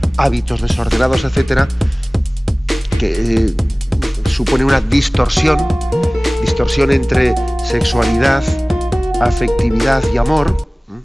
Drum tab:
HH |xxxxxxo-xxx-xxxx|xxxxxxx-xxx-xxxx|xxxxxxo-xxx-xxxx|xxxxxxx-xxx-xxxx|
CP |--------x-x-----|--------x-------|----x---x-x-----|--------x-------|
SD |--------o-o-----|--------o-------|----o---o-o-----|--------o-------|
BD |o-----o---o-o-o-|o--o--o---o---o-|o--o--o---o-o-o-|o--o--o---o---o-|

HH |xxxxxxo-xxx-xxxx|xxxxxxx-xxx-xxxx|
CP |--------x-x-----|--------x-------|
SD |--------o-o-----|--------o-------|
BD |o-----o---o-o-o-|o--o--o---o---o-|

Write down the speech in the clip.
hábitos desordenados, etcétera, que eh, supone una distorsión, distorsión entre sexualidad, afectividad y amor,